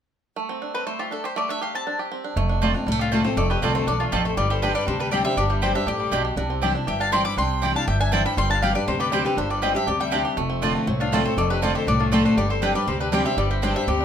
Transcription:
0.36 A3
0.49 C4
0.62 D4
0.74 C4 B4
0.87 A3 C5
0.99 F4 G4
1.11 D4 A4
1.24 G4 C5
1.36 A3 D5
1.49 D4 E5
1.61 G4 F5
1.75 C4 A5
1.87 D4
1.99 G4
2.12 C4
2.24 D4
2.36 F1 F2 A3
2.49 D4
2.62 D3 A3 C4 F4 D5 A5
2.74 C4 D4 F4
2.86 C2 A2 G3
2.92 A3
2.99 D4 F4 G4
3.12 D3 A3 C4 F4 A4 D5 A5
3.24 C4 F4 A4 C5
3.36 F1 F2 A3 A4 D5
3.50 G4 B4
3.62 C2 D3 A3 C4 D4 F4 A4 D5 A5
3.75 A3 A4 C5
3.87 B1 E2 D4 A4 D5
4.00 A3 D4 F4
4.12 A1 F2 C4 F4 G4 A4 D5 A5
4.25 A3 A4 C5
4.37 G1 G2 G3 G4 D5
4.50 G4 A4 C5
4.62 G3 C4 D4 G4 B4 D5 G5
4.75 G3 B4 D5
4.87 D2 C3 D4 G4 C5
5.00 G3 G4 B4
5.11 G3 C4 D4 G4 D5 G5
5.25 G3 D4 G4 C5 E5
5.37 G1 G2 D4 G4 D5
5.50 G3 E4 G4
5.62 G3 C4 D4 G4 C5 D5 G5
5.74 D4 G4 C5 E5
5.86 A1 A2 G4 D5
6.00 G3
6.11 B1 B2 C4 D4 G4 D5 G5
6.25 G4
6.36 C2 C3 D4
6.50 C4
6.62 E3 G3 C4 D4 E4 G4 D5 G5
6.75 D4 E4
6.87 G1 G2 G4 E5 G5
7.00 D4 F5 A5
7.12 E3 G3 C4 D4 E4 D5 G5 C6
7.25 G3 D4 E4 B5 D6
7.37 C2 C3 D4 G5 C6
7.62 E3 G3 C4 D4 E4 G4 D5 G5
7.75 D4 E4 F5 A5
7.87 G1 G2 G4 E5 G5
8.00 D4 E5 G#5
8.12 E3 G3 C4 D4 E4 D5 E5 G5 A5
8.25 G3 D4 E4 G5 B5
8.37 G1 G2 G3 G5 C6
8.50 D4 F5 A5
8.62 G3 C4 D4 G4 D5 F5 G5
8.75 D4 G4 B4 D5
8.87 D2 C3 G3 G4 C5
8.99 G4 B4 D5
9.11 G3 C4 D4 G4 C5 D5 G5
9.24 C4 D4 G4 B4
9.37 G1 G2 D4 G4 C5
9.50 G3 B4 D5
9.62 G3 C4 D4 G4 C5 D5 D#5 G5
9.75 D4 G4 C5 E5
9.87 D2 C3 G4 D5
10.00 G3 E5 G5
10.11 G3 C4 D4 G4 D5 G5
10.25 G4
10.37 F1 F2 A3
10.50 C4
10.62 D3 A3 C4 D4 F4 D5 A5
10.75 A3
10.87 C2 A2 C4
11.00 D4 F4
11.12 D3 A3 C4 F4 A4 D5 A5
11.25 C4 F4 A4 C5
11.37 F1 F2 A3 A4 D5
11.50 D4 G4 B4
11.62 D3 A3 C4 F4 A4 D5 A5
11.75 G4 A4 C5
11.87 C2 A2 D4 A4 D5
12.00 A3 D4 F4
12.12 D3 A3 C4 F4 G4 A4 D5 A5
12.25 D4 A4 C5
12.36 G1 G2 G3 G4 D5
12.49 C4 A4 C5
12.62 G3 C4 D4 G4 B4 D5 G5
12.74 G3 D4 G4 B4 D5
12.87 D2 C3 C4 G4 C5
13.00 D4 G4 B4
13.12 G3 C4 D4 G4 D5 G5
13.25 C4 D4 G4 C5 E5
13.37 G1 G2 G3 G4 D5
13.51 C4 E4 G4
13.62 G3 C4 D4 G4 C5 D5 G5
13.76 G3 D4 G4 C5 E5
13.87 D2 C3 C4 G4 D5
14.01 D4

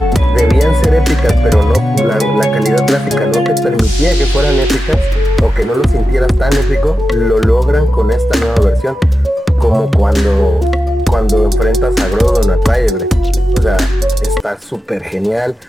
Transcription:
Already playing: F#3 C#4 F#4 A4 C#5 F#5
0.00 F#1
0.12 B1 B2 B3 C#5, kick
0.16 D3 B3 D4 B4 C#5, closed hi-hat
0.38 D2 A4, closed hi-hat
0.50 B1, kick
0.61 B4, closed hi-hat
0.84 B1 F#5, kick, closed hi-hat
1.06 snare, clap, closed hi-hat
1.19 cross-stick
1.27 B1 B2 B3 D4 C#5 D5 F5, kick, closed hi-hat
1.52 D2 B4, kick, closed hi-hat
1.75 B2 F#5, cross-stick, closed hi-hat
1.94 C#3 G#3 F4 C#5, closed hi-hat
1.99 F4 C#5
2.20 B4 G#5, closed hi-hat
2.43 C#5, closed hi-hat
2.66 F#5, closed hi-hat
2.78 closed hi-hat
2.88 F5, snare, clap, closed hi-hat
3.09 C#3 G#3 F4 G#4 C#5, closed hi-hat
3.34 F4, closed hi-hat
3.46 cross-stick
3.57 closed hi-hat
3.79 F#1 F#4, kick, crash, downlifter
4.02 F4
4.24 F#4
4.70 snare, clap
4.92 F#1 C#5, kick
5.15 A4
5.38 F#1, kick, cross-stick
5.61 F#4
5.84 F#1 F4, kick
6.06 F#4
6.29 F#1, kick
6.52 snare, clap
6.74 C#5
6.97 A4
7.10 cross-stick
7.43 B1 B4, kick
7.66 A4
7.88 B4
8.34 D2, snare, clap
8.46 B1
8.57 B1 D5, kick
8.79 B4
9.02 C#2, kick, cross-stick
9.25 C#5
9.47 C#2 B4, kick
9.70 C#3 C#5
9.93 C#2, kick
10.16 snare, clap
10.38 G#4
10.61 F4
10.73 cross-stick
11.06 F#1 F#4, kick, closed hi-hat
11.29 F4, closed hi-hat
11.52 F#4, closed hi-hat
11.75 closed hi-hat
11.97 snare, clap, closed hi-hat
12.20 F#1 C#5, kick, closed hi-hat
12.28 closed hi-hat
12.35 closed hi-hat
12.43 A4, closed hi-hat
12.66 F#1, kick, cross-stick, closed hi-hat
12.88 F#4, closed hi-hat
13.11 F#1 F4, kick, closed hi-hat
13.33 F#4, closed hi-hat
13.56 F#1, kick, closed hi-hat
13.79 snare, clap, closed hi-hat
14.01 C#5, closed hi-hat
14.10 closed hi-hat
14.17 closed hi-hat
14.25 A4, closed hi-hat
14.37 cross-stick

